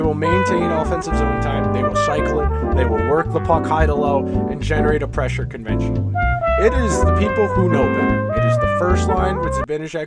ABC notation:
X:1
M:4/4
L:1/8
Q:"Swing" 1/4=224
K:G
V:1 name="Muted trumpet"
z B3 G A F G- | G4- G d d c- | c G A G _B A2 G | F6 z2 |
z8 | z4 z =f2 e- | e B c B d c2 B | c4- c _e2 d- |
d G2 A G B c z |]
V:2 name="Grand piano"
z3 [A,B,DE]3 z2 | [A,B,DE]3 [_A,B,DG]3 z2 | [G,_B,D_E=F] z2 [G,B,DEF]3 z2 | z2 [G,B,CDE] z2 [F,A,CDF]3 |
[G,A,B,DF] z2 [G,A,B,DF] z4 | z2 [=F,A,CDE]2 z4 | z3 [G,B,DEF]3 z2 | z [A,B,CEG]2 [_A,_B,C_EF] z4 |
z2 [G,A,B,DF]3 z3 |]
V:3 name="Upright bass" clef=bass
G,,2 F,,2 E,,2 D,, z | B,,,2 A,,,2 G,,,2 _A,,,2 | C,,2 D,,2 _E,,2 =F,, z | (3A,, G,, E,, G,,2 D,, z F,,2 |
G,, z G,,,2 A,,,2 B,,,2 | D,, z A,,,2 G,,,2 B,,, z | C,,2 D,,2 E,,2 F,,2 | A,,2 G,,2 _A,,2 _B,,2 |
G,,2 E,,2 D,,2 C,,2 |]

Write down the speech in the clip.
will maintain offensive zone time. They will cycle it. They will work the puck high to low and generate a pressure conventionally. It is the people who know better. It is the first line with Zibanejad,